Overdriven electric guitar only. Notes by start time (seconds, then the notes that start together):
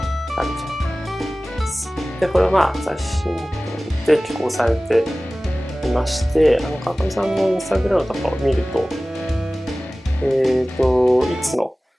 0.03 muted overdriven electric guitar stroke
0.27 muted overdriven electric guitar stroke
0.41 D3 C4 F#4 A4
0.66 muted overdriven electric guitar stroke
0.80 A2 G3 C#4 E4
1.05 muted overdriven electric guitar stroke
1.19 muted overdriven electric guitar stroke
1.44 A2 G3 C#4 E4
1.58 muted overdriven electric guitar stroke
1.82 muted overdriven electric guitar stroke
1.97 D3 A3 C4 F#4
2.22 muted overdriven electric guitar stroke
2.36 A2 G3 C#4 E4
2.60 muted overdriven electric guitar stroke
2.75 muted overdriven electric guitar stroke
2.99 A2 G3 C#4 E4
3.13 muted overdriven electric guitar stroke
3.38 muted overdriven electric guitar stroke
3.52 E3 B3 D4 G#4
3.77 muted overdriven electric guitar stroke
3.91 A2 G3 C#4 E4
4.16 muted overdriven electric guitar stroke
4.29 muted overdriven electric guitar stroke
4.54 A2 G3 C#4 E4
4.68 muted overdriven electric guitar stroke
4.92 muted overdriven electric guitar stroke
5.06 A2 G3 C#4 E4
5.31 muted overdriven electric guitar stroke
5.45 D3 A3 C4 F#4
5.70 muted overdriven electric guitar stroke
5.83 muted overdriven electric guitar stroke
6.07 D3 A3 C4 F#4
6.22 muted overdriven electric guitar stroke
6.46 muted overdriven electric guitar stroke
6.60 D3 A3 C4 F#4
6.85 muted overdriven electric guitar stroke
6.99 A2 G3 C#4 E4
7.23 muted overdriven electric guitar stroke
7.36 muted overdriven electric guitar stroke
7.61 A2 G3 C#4 E4
7.75 muted overdriven electric guitar stroke
8.00 muted overdriven electric guitar stroke
8.14 A2 G3 C#4 E4
8.39 muted overdriven electric guitar stroke
8.52 A2 G3 C#4 E4
8.77 muted overdriven electric guitar stroke
8.91 muted overdriven electric guitar stroke
9.15 A2 G3 C#4 E4
9.29 muted overdriven electric guitar stroke
9.53 muted overdriven electric guitar stroke
9.67 A2 G3 C#4 E4
9.92 muted overdriven electric guitar stroke
10.05 D3 A3 C4 F#4
10.30 muted overdriven electric guitar stroke
10.44 muted overdriven electric guitar stroke
10.68 D3 A3 C4 F#4
10.83 muted overdriven electric guitar stroke
11.07 muted overdriven electric guitar stroke
11.20 D3 A3 C4 F#4
11.45 muted overdriven electric guitar stroke